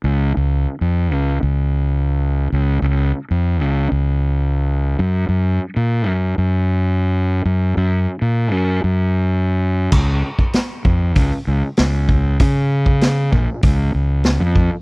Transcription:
<<
  \new Staff \with { instrumentName = "Fingered electric bass" } { \clef bass \time 4/4 \key des \mixolydian \tempo 4 = 97 des,8 des,8 r16 f,8 des,8 des,4.~ des,16 | des,8 des,8 r16 f,8 des,8 des,4.~ des,16 | ges,8 ges,8 r16 bes,8 ges,8 ges,4.~ ges,16 | ges,8 ges,8 r16 bes,8 ges,8 ges,4.~ ges,16 |
des,8 r4 f,8 des,16 r16 des,16 r16 des,4 | des4. bes,,16 r16 des,8 des,8. f,8 r16 | }
  \new DrumStaff \with { instrumentName = "Drums" } \drummode { \time 4/4 r4 r4 r4 r4 | r4 r4 r4 r4 | r4 r4 r4 r4 | r4 r4 r4 r4 |
<cymc bd>8. bd16 <hho sn>8 bd8 <hho bd>4 <hho sn>8 bd8 | <hho bd>8. bd16 <hho sn>8 bd8 <hho bd>4 <hho sn>8 bd8 | }
>>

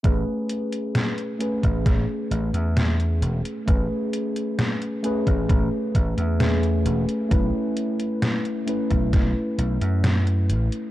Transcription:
<<
  \new Staff \with { instrumentName = "Tine electric piano" } { \time 4/4 \key a \major \tempo 4 = 66 <a cis' gis' b'>4. <a cis' gis' b'>2~ <a cis' gis' b'>8 | <a cis' gis' b'>4. <a cis' gis' b'>4. <a cis' gis' b'>4 | <a cis' e' b'>4. <a cis' e' b'>2~ <a cis' e' b'>8 | }
  \new Staff \with { instrumentName = "Slap bass" } { \clef bass \time 4/4 \key a \major a,,16 r4. a,,16 a,,16 r16 a,,16 e,8. e,,16 r16 | a,,16 r4. a,,16 a,,16 r16 a,,16 e,8. e,,16 r16 | b,,16 r4. b,,16 b,,16 r16 b,,16 fis,8. a,,16 r16 | }
  \new DrumStaff \with { instrumentName = "Drums" } \drummode { \time 4/4 <hh bd>8 hh16 hh16 <hh sn>16 hh16 hh16 <hh bd>16 <hh bd sn>8 hh16 hh16 <hh sn>16 hh16 hh16 hh16 | <hh bd>8 hh16 hh16 <hh sn>16 hh16 hh16 <hh bd>16 <hh bd>8 <hh bd>16 hh16 <hh sn>16 hh16 hh16 hh16 | <hh bd>8 hh16 hh16 <hh sn>16 hh16 hh16 <hh bd>16 <hh bd sn>8 hh16 hh16 <hh sn>16 hh16 hh16 hh16 | }
>>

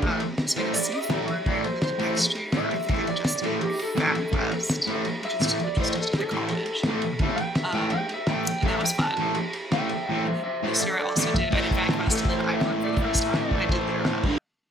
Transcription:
<<
  \new Staff \with { instrumentName = "Electric slide guitar" } { \time 4/4 \key a \minor \tempo 4 = 167 r4. c''8 d''8 e''4. | d''8 c''8 c''4 r4 e''4~ | e''8 d''8 d''8 a'8 g'8 a'4.~ | a'4. r4 e''4 d''8 |
c''8 a'8 a'2. | r8 g''8 e''8 g''8 g''8 e''8 g''8 g''8 | e''8 g''8 a''4 r4 <e'' g''>8 <e'' g''>8 | <e'' g''>8 <c'' e''>8 <c'' e''>8 <c'' e''>8 <a' d''>8 <a' d''>8 <a' d''>8 e''8 |
r4. a'8 c''8. e''8. d''8 | e''4 d''4 c''4. r8 | }
  \new Staff \with { instrumentName = "Distorted electric guitar" } { \clef bass \time 4/4 \key a \minor <a, e a>8 r4 <a, e a>8 r4 <a, e a>8 r8 | <a, e a>8 r4 <a, e a>8 r4 <a, e a>8 r8 | <a, e a>8 r4 <a, e a>8 r4 <a, e a>8 r8 | <a, e a>8 r4 <a, e a>8 r4 <a, e a>8 r8 |
<a, e a>8 r4 <a, e a>8 r4 <a, e a>8 r8 | <a, e a>8 r4 <a, e a>8 r4 <a, e a>8 r8 | <a, e a>8 r4 <a, e a>8 r4 <a, e a>8 r8 | <a, e a>8 r4 <a, e a>8 r4 <a, e a>8 r8 |
<a, e a>4. <a, e a>2~ <a, e a>8 | <a, e a>4. <a, e a>2 <g, d g>8 | }
  \new DrumStaff \with { instrumentName = "Drums" } \drummode { \time 4/4 <bd cymr>8 cymr8 <cymr sn>8 cymr8 cymr8 cymr8 <cymr sn>8 cymr8 | <bd cymr>8 cymr8 <cymr sn>8 cymr8 cymr8 cymr8 <cymr sn>8 cymr8 | <bd cymr>8 cymr8 <cymr sn>8 cymr8 cymr8 cymr8 <cymr sn>8 cymr8 | <bd cymr>8 cymr8 <cymr sn>8 cymr8 cymr8 cymr8 <cymr sn>8 cymr8 |
<cymc bd>8 cymr8 <cymr sn>8 cymr8 cymr8 cymr8 <cymr sn>8 cymr8 | <bd cymr>8 cymr8 <cymr sn>8 cymr8 cymr8 cymr8 <cymr sn>8 cymr8 | <bd cymr>8 cymr8 <cymr sn>8 cymr8 cymr8 cymr8 <cymr sn>8 cymr8 | r4 r4 r4 sn8 tomfh8 |
<cymc bd>8 bd8 <cymc sn>8 bd8 <cymc bd>4 <cymc sn>4 | <cymc bd>8 bd8 <cymc sn>8 bd8 <cymc bd>4 <cymc sn>8 <cymc bd>8 | }
>>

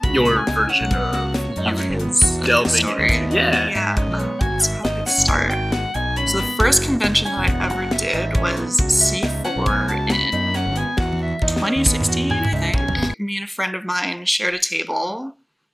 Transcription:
<<
  \new Staff \with { instrumentName = "Soprano saxophone" } { \time 5/4 \key cis \minor \tempo 4 = 137 b''8. gis''8. fis''4. cis''4 r4 | r4. dis''8 e''8 dis''8 fis''8 e''8 dis''8 cis''8 | gis''8 e''8 dis''8 fis''8 gis''8 g''8 fis''8 gis''8 b''4 | r4. gis''8 fis''4 e''4 e''8 r8 |
r8 e''4 fis''8 gis''8 a''8 b''4 fis''8 gis''8 | fis''8 e''8 dis''4 r4 gis''8 e''8 gis''4 | }
  \new Staff \with { instrumentName = "Grand piano" } { \time 5/4 \key cis \minor fis'4 dis'8 cis'8 b8 fis'4 dis'8 cis'8 b8 | fis'4 dis'8 cis'8 b8 fis'4 dis'8 cis'8 b8 | fis'4 dis'8 cis'8 b8 fis'4 dis'8 cis'8 b8 | fis'4 dis'8 cis'8 b8 fis'4 dis'8 cis'8 b8 |
fis'4 dis'8 cis'8 b8 fis'4 dis'8 cis'8 b8 | fis'4 dis'8 cis'8 b8 fis'4 dis'8 cis'8 b8 | }
  \new Staff \with { instrumentName = "Fingered electric bass" } { \clef bass \time 5/4 \key cis \minor cis,4 cis,8 r16 b,,8. cis,4 fis,8. gis,,8 r16 | e,4 e,8 r16 dis,8. e,4 gis,8. b,,8 r16 | gis,,4 gis,,8 r16 fis,,8. gis,,4 b,,8. gis,,8 r16 | fis,,4 fis,,8 r16 e,,8. fis,,4 a,,8. b,,8 r16 |
cis,4 cis,8 r16 b,,8. cis,4 fis,8. gis,,8 r16 | e,4 e,8 r16 dis,8. e,4 cis,8 b,,8 gis,,8 | }
  \new DrumStaff \with { instrumentName = "Drums" } \drummode { \time 5/4 <hh bd>8 <hh sn>8 <hh sn>8 hh8 <hh bd>8 <hh sn>8 <hh sn>8 hh8 hh8 hh8 | <hh bd>8 <hh sn>8 <hh sn>8 hh8 <hh bd>8 hh8 <hh sn>8 <hh sn>8 <hh bd>8 hh8 | <hh bd>8 hh8 <hh sn>8 <hh sn>8 <hh bd>8 hh8 <hh sn>8 hh8 hh8 <hh sn>8 | <hh bd>8 hh8 <hh sn>8 hh8 <hh bd>8 hh8 <hh sn>8 hh8 <hh bd>8 hh8 |
<hh bd>8 hh8 <hh sn>8 <hh sn>8 <hh bd>8 hh8 <hh sn>8 hh8 <hh sn>8 hh8 | \tuplet 3/2 { <bd sn>8 tommh8 r8 bd8 sn8 r8 bd8 toml8 r8 toml8 toml8 r8 bd8 tomfh8 sn8 } | }
>>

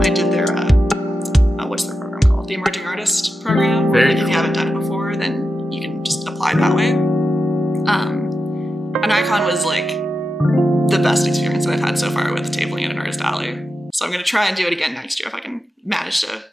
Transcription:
<<
  \new Staff \with { instrumentName = "Clean electric guitar" } { \time 4/4 \key d \minor \tempo 4 = 69 r1 | r1 | r2 r16 <ees' c''>16 <f' des''>16 <ges' ees''>4~ <ges' ees''>16 | r1 | }
  \new Staff \with { instrumentName = "Synth keys" } { \time 4/4 \key d \minor <f g bes d' g'>2.~ <f g bes d' g'>8 r8 | <e g a c' g'>2.~ <e g a c' g'>8 <ees ges bes des' f' ges'>8~ | <ees ges bes des' f' ges'>2.~ <ees ges bes des' f' ges'>8 r8 | <d f a c' f'>1 | }
  \new DrumStaff \with { instrumentName = "Drums" } \drummode { \time 4/4 hh8 hh16 bd16 <hh ss>8 <hh bd>8 hh8 <hh bd>8 <hh ss>8 hh8 | r4 r4 r4 r4 | r4 r4 r4 r4 | r4 r4 r4 r4 | }
>>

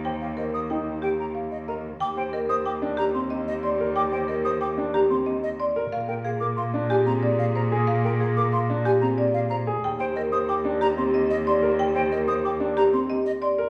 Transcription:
<<
  \new Staff \with { instrumentName = "Flute" } { \time 6/4 \key ees \lydian \tempo 4 = 184 r8 f''8 ees''8 ees'''8 r4 g''8 bes''8 r8 ees''8 bes''8 r8 | \key ees \major d'''8 g''8 ees''8 ees'''8 d'''8 r8 bes''8 c'''8 r8 ees''8 c'''8 r8 | d'''8 g''8 ees''8 ees'''8 d'''8 r8 bes''8 c'''8 r8 ees''8 c'''8 r8 | r8 g''8 f''8 d'''8 c'''8 r8 aes''8 bes''8 r8 f''8 bes''8 r8 |
r8 g''8 f''8 d'''8 c'''8 r8 aes''8 bes''8 r8 f''8 bes''8 r8 | r8 g''8 ees''8 ees'''8 d'''8 r8 bes''8 c'''8 r8 ees''8 c'''8 r8 | r8 g''8 ees''8 ees'''8 d'''8 r8 bes''8 c'''8 r8 ees''8 c'''8 r8 | }
  \new Staff \with { instrumentName = "Marimba" } { \time 6/4 \key ees \lydian g''8 r8 bes'8 r8 g''8 r8 g'8 r8 f''8 r8 ees''8 r8 | \key ees \major g''8 r8 bes'8 r8 g''8 r8 g'8 r8 ees''8 r8 d''8 r8 | g''8 r8 bes'8 r8 g''8 r8 g'8 r8 ees''8 r8 d''8 r8 | f''8 r8 aes'8 r8 f''8 r8 g'8 r8 d''8 r8 c''8 r8 |
f''8 r8 aes'8 r8 f''8 r8 g'8 r8 d''8 r8 c''8 r8 | g''8 r8 bes'8 r8 g''8 r8 g'8 r8 ees''8 r8 d''8 r8 | g''8 r8 bes'8 r8 g''8 r8 g'8 r8 ees''8 r8 d''8 r8 | }
  \new Staff \with { instrumentName = "Grand piano" } { \time 6/4 \key ees \lydian c''8 r8 c''8 r8 ees'8 r2 r8 bes'8 r8 | \key ees \major r8 c''8 r8 c''8 r8 d'8 r8 c'8 r4. bes'8 | r8 c''8 r8 c''8 r8 d'8 r8 c'8 r4. bes'8 | r8 bes'8 r8 bes'8 r8 d'8 r8 c'8 r4. aes'8 |
r8 bes'8 r8 bes'8 r8 d'8 r8 c'8 r4. aes'8 | r8 c''8 r8 c''8 r8 d'8 r8 c'8 r4. bes'8 | r8 c''8 r8 c''8 r8 d'8 r8 c'8 r4. bes'8 | }
  \new Staff \with { instrumentName = "Clarinet" } { \time 6/4 \key ees \lydian r1. | \key ees \major g'1.~ | g'1~ g'4. r8 | aes'1.~ |
aes'1~ aes'4. r8 | g'1.~ | g'1~ g'4. r8 | }
  \new Staff \with { instrumentName = "Cello" } { \clef bass \time 6/4 \key ees \lydian ees,1. | \key ees \major ees,1.~ | ees,1. | bes,1.~ |
bes,1. | ees,1.~ | ees,1. | }
>>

